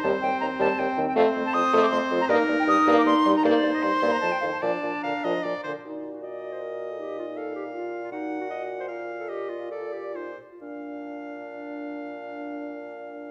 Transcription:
<<
  \new Staff \with { instrumentName = "Flute" } { \time 3/4 \key bes \major \tempo 4 = 156 a''8 g''8 bes''8 a''8 g''8. g''16 | f''8. a''16 ees'''8. d'''16 c'''8. bes''16 | ees''8. g''16 ees'''8. d'''16 c'''8. bes''16 | d''8. ees''16 c'''8. bes''16 a''16 g''16 f''16 a''16 |
a''4 bes''4. r8 | r2. | r2. | r2. |
r2. | r2. | r2. | }
  \new Staff \with { instrumentName = "Oboe" } { \time 3/4 \key bes \major c''2. | c''2. | bes'2~ bes'8 r8 | c''2. |
d''4 f''8 ees''8 d''8 c''8 | r4 ees''2~ | ees''4 f''2 | ges''2 f''4 |
ees''4 d''4 c''8 r8 | f''2.~ | f''2. | }
  \new Staff \with { instrumentName = "Clarinet" } { \time 3/4 \key bes \major c'2.~ | c'2. | ees'2.~ | ees'2~ ees'8 r8 |
d'2~ d'8 r8 | ees'8. ges'16 d''8. c''16 bes'8. a'16 | g'8 f'8 a'8 g'8 f'8. f'16 | ees'8. ges'16 ees''8. c''16 bes'8. a'16 |
g'8 f'8 a'8 g'8 f'8. f'16 | d'2.~ | d'2. | }
  \new Staff \with { instrumentName = "French horn" } { \clef bass \time 3/4 \key bes \major g8 g8 ees8 g8 g8 ees8 | a8 a8 f8 a8 a8 f8 | bes8 bes8 g8 bes8 bes8 g8 | bes8 bes8 g8 bes8 f8 ees8 |
f8 f8 d8 f8 f8 d8 | ges'2. | ees'2 f'4 | ges'4 ges'4 f'4~ |
f'2 ees'8 r8 | d'2.~ | d'2. | }
  \new Staff \with { instrumentName = "Bassoon" } { \clef bass \time 3/4 \key bes \major ees,8 ees,8 ees,8 ees,8 ees,8 ees,8 | f,8 f,8 f,8 f,8 f,8 f,8 | g,8 g,8 g,8 g,8 g,8 g,8 | g,8 g,8 g,8 g,8 f,8 f,8 |
bes,8 bes,8 bes,8 bes,8 bes,8 bes,8 | bes,2.~ | bes,2. | bes,2.~ |
bes,2~ bes,8 r8 | bes,2.~ | bes,2. | }
>>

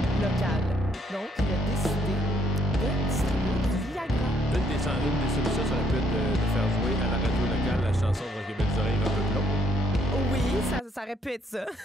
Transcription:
<<
  \new Staff \with { instrumentName = "Distorted electric guitar" } { \clef bass \time 4/4 \key b \minor \tempo 4 = 67 <b,, fis, b,>8 <b,, fis,>8 r8 <g, d g>4. <fis, cis fis>8 <b,, fis, b,>8 | r8 <d, a, d>8 <b,, fis, b,>8 <d, a, d>4 <b,, fis, b,>8 <a, e a>8 <b,, fis, b,>8 | <b,, fis, b,>8 <b,, fis,>8 r8 <g, d g>4. <fis, cis fis>8 <b,, fis, b,>8 | }
  \new Staff \with { instrumentName = "Distorted electric guitar" } { \clef bass \time 4/4 \key b \minor <b,, fis, b,>8 <b,, fis,>8 r8 <g, d g>4. <fis, cis fis>8 <b,, fis, b,>8 | r8 <d, a, d>8 <b,, fis, b,>8 <d, a, d>4 <b,, fis, b,>8 <a, e a>8 <b,, fis, b,>8 | <b,, fis, b,>8 <b,, fis,>8 r8 <g, d g>4. <fis, cis fis>8 <b,, fis, b,>8 | }
  \new Staff \with { instrumentName = "Fingered electric bass" } { \clef bass \time 4/4 \key b \minor b,,,8 b,,,8 r8 g,,4. fis,,8 b,,,8 | r8 d,,8 b,,,8 d,,4 b,,,8 a,,8 b,,,8 | b,,,8 b,,,8 r8 g,,4. fis,,8 b,,,8 | }
  \new DrumStaff \with { instrumentName = "Drums" } \drummode { \time 4/4 <cymc bd>4 cymc8 bd8 <cymc sn>4 <cymc bd>8 <bd sn>8 | <cymc bd>8 bd8 <cymc bd>4 <cymc sn>8 bd8 <cymc bd>8 sn8 | <cymc bd>4 cymc8 bd8 <cymc sn>4 <cymc bd>8 bd8 | }
>>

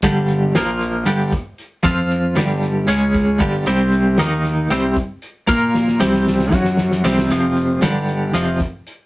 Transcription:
<<
  \new Staff \with { instrumentName = "Clean electric guitar" } { \clef bass \time 7/8 \key c \major \tempo 4 = 116 <g, d g>4 <bes, f bes>4 <g, d g>8 r4 | <f c' f'>4 <g, d g>4 <cis gis cis'>4 <g, d g>8 | <c g c'>4 <ees bes ees'>4 <c g c'>8 r4 | <bes f' bes'>4 <c g c'>4 <fis cis' fis'>4 <c g c'>8 |
<f, c f>4 <g, d g>4 <f, c f>8 r4 | }
  \new Staff \with { instrumentName = "Fingered electric bass" } { \clef bass \time 7/8 \key c \major g,,4 bes,,4 g,,8 r4 | f,4 g,,4 cis,4 g,,8 | c,4 ees,4 c,8 r4 | bes,4 c,4 fis,4 c,8 |
f,,4 g,,4 f,,8 r4 | }
  \new DrumStaff \with { instrumentName = "Drums" } \drummode { \time 7/8 <hh bd>8 hh8 <hh sn>8 hh8 hh8 <hh bd>8 hh8 | <hh bd>8 hh8 <hh sn>8 hh8 hh8 <hh bd>8 <hh bd>8 | hh8 hh8 <hh sn>8 <hh sn>8 hh8 <hh bd>8 hh8 | <hh bd>8 sn16 sn16 sn16 sn16 sn16 sn16 <bd sn>16 sn16 sn16 sn16 sn16 sn16 |
hh8 hh8 <hh sn>8 hh8 hh8 <hh bd>8 hh8 | }
>>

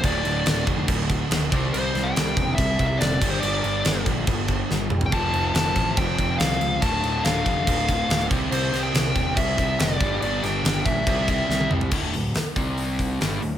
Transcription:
<<
  \new Staff \with { instrumentName = "Lead electric guitar" } { \time 4/4 \key c \mixolydian \tempo 4 = 141 d''4. r2 r8 | c''8. g''4~ g''16 e''8. e''16 d''8. c''16 | d''4. r4. \tuplet 3/2 { r4 r16 g''16 } | a''4 a''4 g''4 f''4 |
a''4 f''8 f''2 r8 | c''8. g''4~ g''16 e''8. e''16 d''4 | d''8 g''4 e''4 e''4 r8 | r1 | }
  \new Staff \with { instrumentName = "Overdriven electric guitar" } { \clef bass \time 4/4 \key c \mixolydian <d, a, d>2.~ <d, a, d>8 <c g c'>8~ | <c g c'>2.~ <c g c'>8 <g, d g>8~ | <g, d g>2.~ <g, d g>8 r8 | <f, c f>1 |
<d, a, d>2.~ <d, a, d>8 <c g c'>8~ | <c g c'>2.~ <c g c'>8 <g, d g>8~ | <g, d g>2 <c g c'>2 | <d, a, d>8 <d, a,>8 r8 <c g c'>4. <g, d g>8 <d, a,>8 | }
  \new Staff \with { instrumentName = "Picked electric bass" } { \clef bass \time 4/4 \key c \mixolydian d,,8 d,,8 d,,8 f,,8 d,,4 d,,8 c,8 | c,8 c,8 c,8 e,,8 c,8 c,8 f,,8 g,,8 | g,,8 g,,8 g,,8 bes,,8 g,,4 g,,8 e,,8 | f,,8 f,,8 f,,8 a,,8 f,,8 f,,8 c,8 cis,8 |
d,,8 d,,8 d,,8 f,,8 d,,4 d,,8 c,8 | c,8 c,8 c,8 e,,8 c,8 c,8 f,,8 g,,8 | g,,8 g,,8 g,,8 bes,,8 c,4 c,8 c,8 | d,,8 d,,8 r8 c,4. g,,8 d,,8 | }
  \new DrumStaff \with { instrumentName = "Drums" } \drummode { \time 4/4 <cymc bd>8 cymc8 <cymc sn>8 <cymc bd>8 <cymc bd>8 <cymc bd>8 <cymc sn>8 <cymc bd>8 | cymc8 <cymc sn>8 <cymc sn>8 <cymc bd>8 <cymc bd>8 <cymc bd>8 <cymc sn>8 <cymc bd>8 | cymc8 cymc8 <cymc sn>8 <cymc bd>8 <cymc bd>8 <cymc bd>8 sn8 toml16 tomfh16 | <cymc bd>8 cymc8 <cymc sn>8 <cymc bd>8 <cymc bd>8 <cymc bd>8 <cymc sn>8 cymc8 |
<cymc bd>8 cymc8 <cymc sn>8 <cymc bd>8 <cymc bd>8 <cymc bd>8 <cymc sn>8 <cymc bd>8 | cymc8 <cymc sn>8 <cymc sn>8 <cymc bd>8 <cymc bd>8 <cymc bd>8 <cymc sn>8 <cymc bd>8 | cymc8 <cymc sn>8 <cymc sn>8 <cymc bd>8 <cymc bd>8 <cymc bd>8 sn16 tommh16 toml16 tomfh16 | <cymc bd>8 hho8 <hho sn>8 <hho bd>8 hho8 <hho bd>8 <hho sn>8 hho8 | }
>>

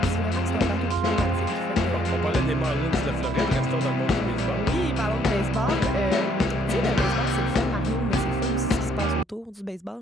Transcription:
<<
  \new Staff \with { instrumentName = "Overdriven electric guitar" } { \time 4/4 \key c \phrygian \tempo 4 = 104 <f aes c' f'>8 <f aes c' f'>16 <aes c' f'>16 <f aes c' f'>16 <aes c' f'>8 <aes c' f'>8 <aes c' f'>16 <f aes c' f'>8 <f aes c' f'>8 <f aes c' f'>16 <aes c' f'>16 | <c e g c' e'>8 <e g c' e'>16 <g c' e'>16 <c e g c' e'>16 <g c' e'>8 <g c' e'>8 <g c' e'>16 <e g c' e'>8 <c e g c' e'>8 <e g c' e'>16 <g c' e'>16 | <c e g c' e'>8 <e g c' e'>16 <g c' e'>16 <c e g c' e'>16 <g c' e'>8 <g c' e'>8 <g c' e'>16 <e g c' e'>8 <c e g c' e'>8 <e g c' e'>16 <g c' e'>16 | <c ees g c' g'>2 <c ees g c' g'>4. <ees bes des' g'>8 | }
  \new Staff \with { instrumentName = "Clean electric guitar" } { \clef bass \time 4/4 \key c \phrygian <f, f aes c'>8 c8 aes8 f'8 c'8 aes8 f8 aes8 | c8 e8 g8 e'8 c'8 g8 e8 g8 | c8 e8 g8 e'8 c'8 g8 e8 g8 | <c ees bes c' g'>2 <c ees bes c' g'>4. <ees bes des' g'>8 | }
  \new Staff \with { instrumentName = "Picked electric bass" } { \clef bass \time 4/4 \key c \phrygian f,4 f,4 f,8 r8 f,4 | c,4 c,4 c4 bes,,4 | c,4 c,4 c,8 r8 c,4 | c,4 c,4 c,4 c,8 ees,8 | }
  \new DrumStaff \with { instrumentName = "Drums" } \drummode { \time 4/4 <hh bd>8 hh8 <hh bd sn>8 hh16 sn16 <hh bd>8 hh8 <hh bd sn>8 hh8 | <hh bd>8 hh8 <hh bd sn>8 hh16 sn16 <hh bd>8 hh8 <hh bd sn>8 hh8 | <hh bd>8 hh8 <hh bd sn>8 hh16 sn16 <hh bd>8 <hh sn>8 <hh bd sn>8 sn16 sn16 | <cymc bd>8 hh8 <hh bd sn>8 hh8 <hh bd>8 hh8 <hh bd sn>8 hh8 | }
>>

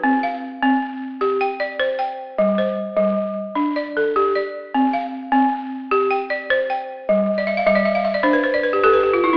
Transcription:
\new Staff \with { instrumentName = "Balafon" } { \time 12/8 \key c \major \tempo 4. = 102 << { b'8 f''4. r4. g''8 d''4 g''4~ | g''8 c''4. r4. d''8 a'4 d''4~ | d''8 f''4. r4. g''8 d''4 g''4~ | g''8 r16 d''16 e''16 f''16 e''16 d''16 e''16 f''16 e''16 d''16 c''16 b'16 c''16 d''16 b'16 g'16 a'16 b'16 g'16 f'16 e'16 d'16 | } \\ { c'4 r8 c'4 r8 g'4 r8 c''4 r8 | g4 r8 g4 r8 d'4 r8 g'4 r8 | c'4 r8 c'4 r8 g'4 r8 c''4 r8 | g4 r8 g4 r8 d'4 r8 g'4 r8 | } >> }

